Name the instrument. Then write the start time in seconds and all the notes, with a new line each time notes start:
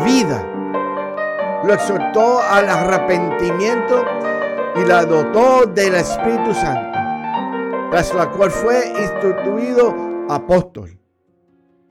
grand piano
0.01 G2 G4 A#4
0.53 D3 G3 D4
0.74 C5
0.97 D5
1.17 D#5
1.39 G2 D5
1.69 D#5
1.79 D3 A#3 D4 F5
2.00 G5
2.19 F5
2.38 D#5
2.57 G2 D5
2.75 F#5
2.94 D3 A3 F#4 D5
3.13 A4
3.31 A#4
3.49 C5
3.68 G2 A#4
3.97 C5
4.06 D3 A#3 G4 D5
4.24 D#5
4.42 D5
4.58 C5
4.75 A#2 A#4
4.92 D5
5.12 D3 A#3 G4 A#4
5.85 D2 D5
6.10 F5
6.19 F3 A#3 A#4 G5
6.37 A5
6.56 G5
6.75 F5
6.93 D#2 G5
7.24 A5
7.34 G3 C4 G4 A#5
7.52 A#4
7.73 C5
7.92 D5
8.11 D2 C5
8.41 D5
8.52 F3 A#3 A#4 D#5
8.74 F5
8.95 D#2 G3 A#3 A#4 D#5
9.16 D5
9.38 F2 D5
9.84 F3 A3 F4 C5